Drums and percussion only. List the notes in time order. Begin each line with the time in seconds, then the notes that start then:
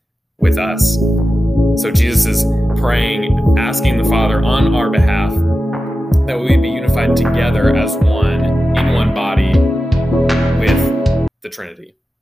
0.42 kick, closed hi-hat
0.81 closed hi-hat
1.19 clap, closed hi-hat
1.57 closed hi-hat
1.94 kick, closed hi-hat
2.33 closed hi-hat
2.71 clap, closed hi-hat
3.09 closed hi-hat
3.46 kick, closed hi-hat
3.85 closed hi-hat
4.22 clap, closed hi-hat
4.60 clap, closed hi-hat
4.98 kick, closed hi-hat
5.36 closed hi-hat
5.74 clap, closed hi-hat
6.12 kick, closed hi-hat
6.50 kick, closed hi-hat
6.88 closed hi-hat
7.26 clap, closed hi-hat
7.64 closed hi-hat
8.01 kick, closed hi-hat
8.40 closed hi-hat
8.78 clap, closed hi-hat
9.16 closed hi-hat
9.54 kick, closed hi-hat
9.92 closed hi-hat
10.30 clap, closed hi-hat
10.68 clap, closed hi-hat
11.06 closed hi-hat